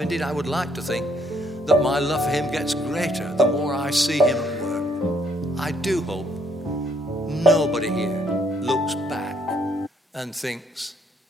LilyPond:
<<
  \new Staff \with { instrumentName = "Felt piano" } { \time 4/4 \key f \major \tempo 4 = 73 << { r4 c''4 d''8 fis''4 e''8 | d''4 d''4 c''4. r8 | r4 d''4 e''8 a''4 g''8 | } \\ { r2 fis'2 | bes'2 a'2 | r2 b'2 | } >> }
  \new Staff \with { instrumentName = "Felt piano" } { \clef bass \time 4/4 \key f \major f,8 c8 f8 a8 d,8 a,8 d8 fis8 | g,8 d8 bes8 d'8 f,8 c8 f8 a8 | d,8 a,8 d8 fis8 g,8 d8 b8 d'8 | }
>>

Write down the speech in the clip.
Indeed, I would like to think that my love for Him gets greater the more I see Him at work. I do hope nobody here looks back and thinks,